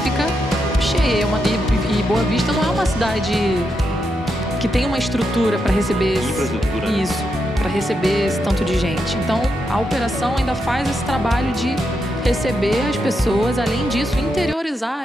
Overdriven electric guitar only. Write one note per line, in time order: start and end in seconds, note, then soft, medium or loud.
0.04 0.51 C#3 loud
0.04 0.30 G#3 medium
0.04 0.29 C#4 medium
0.04 0.27 E4 loud
0.28 0.52 G#3 medium
0.28 0.53 C#4 medium
0.28 0.54 E4 medium
0.52 0.97 C#3 medium
0.52 0.77 G#3 medium
0.52 0.76 C#4 medium
0.52 0.74 E4 medium
0.75 0.99 G#3 medium
0.75 0.98 C#4 medium
0.75 0.97 E4 medium
0.98 1.68 B2 medium
0.98 1.44 D#3 loud
0.98 1.45 F#3 loud
0.98 1.46 B3 loud
0.98 1.47 D#4 loud
1.45 1.91 D#3 medium
1.45 1.92 F#3 medium
1.45 1.93 B3 medium
1.45 1.94 D#4 medium
1.91 2.39 B2 medium
1.91 2.36 D#3 loud
1.91 2.17 F#3 medium
1.91 2.15 B3 medium
1.91 2.13 D#4 loud
2.14 2.37 F#3 medium
2.14 2.38 B3 medium
2.14 2.39 D#4 medium
2.37 2.83 D#3 medium
2.37 2.63 F#3 medium
2.37 2.61 B3 medium
2.37 2.59 D#4 medium
2.61 2.85 F#3 medium
2.61 2.84 B3 medium
2.61 2.83 D#4 medium
2.85 3.30 E3 medium
2.85 3.10 G3 medium
2.85 3.10 B3 medium
2.85 3.07 E4 loud
3.08 3.31 G3 soft
3.08 3.33 B3 medium
3.08 3.33 E4 medium
3.31 3.77 E3 medium
3.31 3.57 G3 medium
3.31 3.56 B3 medium
3.31 3.54 E4 medium
3.55 3.78 G3 medium
3.55 3.79 B3 medium
3.55 3.80 E4 medium
3.78 4.24 E3 medium
3.78 4.04 G3 medium
3.78 4.03 B3 medium
3.78 4.01 E4 medium
4.02 4.25 G3 medium
4.02 4.26 B3 medium
4.02 4.27 E4 medium
4.25 4.71 E3 medium
4.25 4.51 G3 medium
4.25 4.50 B3 medium
4.25 4.48 E4 medium
4.49 4.73 G3 soft
4.49 4.73 B3 medium
4.49 4.72 E4 medium
4.72 5.17 B2 medium
4.72 4.98 F#3 medium
4.72 4.96 B3 loud
4.72 4.94 D#4 loud
4.95 5.20 F#3 medium
4.95 5.20 B3 medium
4.95 5.21 D#4 medium
5.19 5.66 B2 medium
5.19 5.46 F#3 medium
5.19 5.43 B3 medium
5.19 5.42 D#4 medium
5.43 5.68 F#3 medium
5.43 5.68 B3 medium
5.43 5.70 D#4 medium
5.67 6.12 B2 medium
5.67 5.94 F#3 medium
5.67 5.91 B3 loud
5.67 5.90 D#4 loud
5.91 6.14 F#3 medium
5.91 6.15 B3 medium
5.91 6.16 D#4 medium
6.14 6.60 B2 medium
6.14 6.40 F#3 medium
6.14 6.39 B3 medium
6.14 6.36 D#4 medium
6.38 6.62 F#3 soft
6.38 6.61 B3 medium
6.38 6.60 D#4 medium
6.61 7.07 D3 medium
6.61 6.88 F#3 medium
6.61 6.85 A3 medium
6.65 6.84 D4 medium
6.85 7.09 F#3 medium
6.85 7.10 A3 medium
6.85 7.10 D4 medium
7.08 7.54 D3 medium
7.08 7.35 F#3 medium
7.08 7.33 A3 medium
7.08 7.31 D4 medium
7.32 7.56 F#3 medium
7.32 7.57 A3 medium
7.32 7.58 D4 medium
7.55 8.01 D3 medium
7.55 7.82 F#3 medium
7.55 7.79 A3 medium
7.55 7.77 D4 medium
7.78 8.03 F#3 medium
7.78 8.03 A3 medium
7.78 8.04 D4 medium
8.02 8.48 D3 medium
8.02 8.29 F#3 medium
8.02 8.26 A3 medium
8.02 8.25 D4 medium
8.26 8.51 F#3 soft
8.26 8.49 A3 medium
8.26 8.48 D4 medium
8.49 8.97 F#2 medium
8.49 8.94 C#3 medium
8.49 8.76 E3 loud
8.49 8.73 A#3 medium
8.49 8.73 E4 medium
8.73 8.97 E3 medium
8.73 8.97 A#3 medium
8.73 8.99 E4 medium
8.96 9.43 C#3 medium
8.96 9.22 E3 medium
8.96 9.20 A#3 medium
8.96 9.19 E4 medium
9.20 9.44 E3 medium
9.20 9.45 A#3 medium
9.20 9.46 E4 medium
9.44 9.91 F#2 medium
9.44 9.90 C#3 medium
9.44 9.69 E3 medium
9.44 9.67 A#3 medium
9.44 9.65 E4 medium
9.66 9.91 E3 medium
9.66 9.92 A#3 medium
9.66 9.93 E4 medium
9.91 10.36 C#3 medium
9.91 10.16 E3 medium
9.91 10.14 A#3 medium
9.91 10.13 E4 medium
10.14 10.36 E3 medium
10.14 10.37 A#3 medium
10.14 10.36 E4 medium
10.37 10.83 E3 medium
10.37 10.63 G3 medium
10.37 10.62 B3 loud
10.37 10.59 E4 medium
10.61 10.84 G3 medium
10.61 10.86 B3 medium
10.61 10.86 E4 medium
10.84 11.29 E3 medium
10.84 11.10 G3 medium
10.84 11.09 B3 medium
10.84 11.06 E4 medium
11.07 11.31 G3 medium
11.07 11.32 B3 medium
11.07 11.33 E4 medium
11.31 11.76 E3 medium
11.31 11.56 G3 medium
11.31 11.54 B3 medium
11.31 11.52 E4 medium
11.53 11.78 G3 soft
11.53 11.79 B3 medium
11.53 11.80 E4 medium
11.77 12.24 E3 medium
11.77 12.03 G3 medium
11.77 12.02 B3 medium
11.77 12.00 E4 medium
12.01 12.25 G3 soft
12.01 12.24 B3 medium
12.01 12.24 E4 medium
12.25 12.70 B2 medium
12.25 12.50 F#3 medium
12.25 12.48 B3 medium
12.25 12.46 D#4 loud
12.47 12.72 F#3 medium
12.47 12.72 B3 medium
12.47 12.73 D#4 medium
12.71 13.16 B2 medium
12.71 12.97 F#3 medium
12.71 12.95 B3 medium
12.71 12.93 D#4 medium
12.94 13.18 F#3 medium
12.94 13.18 B3 medium
12.94 13.19 D#4 medium
13.17 13.63 B2 medium
13.17 13.44 F#3 medium
13.17 13.41 B3 medium
13.17 13.39 D#4 medium
13.40 13.65 F#3 medium
13.40 13.65 B3 medium
13.40 13.66 D#4 medium
13.64 14.11 B2 medium
13.64 13.92 F#3 medium
13.64 13.89 B3 medium
13.64 13.88 D#4 medium
13.89 14.13 F#3 soft
13.89 14.12 B3 medium
13.89 14.11 D#4 medium
14.12 14.53 D3 medium
14.12 14.39 F#3 medium
14.12 14.36 A3 loud
14.12 14.34 D4 loud
14.35 14.53 F#3 medium
14.35 14.53 A3 medium
14.35 14.53 D4 medium